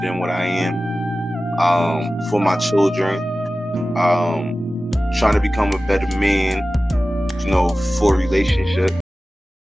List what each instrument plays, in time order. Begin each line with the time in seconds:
Already playing: tine electric piano A#2 F3 A#3 D4 D#4 G4, soft synth lead G5
0.21 soft synth lead F5
0.58 tine electric piano A#2 F3 A#3 D4 D#4 G4, soft synth lead G5
1.34 soft synth lead E5
1.39 soft synth lead F5
1.76 tine electric piano A#2 F3 A3 C4 D#4 G4
2.18 soft synth lead F5
2.41 soft synth lead D#5
3.73 tine electric piano A#2 F3 A3 C4 D#4 F4
4.92 808-style bass A#1, tine electric piano F3 A#3 C4 D4 A4, soft synth lead F5, kick, closed hi-hat
5.32 808-style bass A#1, soft synth lead G5, kick, closed hi-hat
5.72 finger snap, closed hi-hat
6.11 soft synth lead G5, closed hi-hat
6.47 soft synth lead G5
6.51 soft synth lead F5, closed hi-hat
6.74 808-style bass A#1, kick
6.89 tine electric piano F3 A#3 C4 D4 F4, soft synth lead D5, kick, closed hi-hat
7.29 finger snap, closed hi-hat
7.53 808-style bass A#1, kick
7.69 soft synth lead C5, closed hi-hat
8.08 808-style bass A#1, tine electric piano F3 A#3 C4 D4 A#4, kick, closed hi-hat
8.48 808-style bass F2, soft synth lead A#4, kick, closed hi-hat
8.73 soft synth lead D5
8.88 finger snap, closed hi-hat